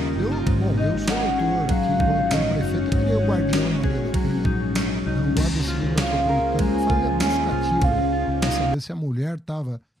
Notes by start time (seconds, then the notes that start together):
Already playing: D#2 C#3 G3 A#3 C#4 D#4 F4 G4 A#4
0.16 G1 D#4
0.32 F4
0.46 G#1 G#2 G#3 C#4 F#4, kick, ride
0.78 D#4 D#5
0.93 G#1
1.07 C#4 F#5, snare, ride, tambourine
1.38 G#4 F#5
1.69 F#3 F5, kick, ride
2.00 G#1 D#4 F5, kick
2.30 A#1 C#4 D#5, snare, ride, tambourine
2.55 D#5
2.61 F#1 D#4 C#5
2.92 G#1 G#2, kick, ride
3.23 D#4
3.38 G#1
3.53 C#4, snare, ride, tambourine
3.84 G#4, kick
4.14 F#3, kick, ride
4.45 A#1 D#4, kick
4.75 C#4, snare, ride, tambourine
5.06 C2 D#4
5.37 C#2 A#3 C#4 F4 G#4 C5, kick, crash, ride
5.68 F4
5.83 C#2
5.97 C#4 F5, snare, ride, tambourine
6.29 A#4
6.59 G#3 G#5, kick, ride
6.90 C#2 F4, kick
7.20 D#2 C#4 G#5, snare, ride, tambourine
7.51 C2 F4
7.82 C#2 D#4 F4 G4 F5, kick, ride
8.13 F4
8.28 C#2
8.42 D#4 F5, snare, ride, tambourine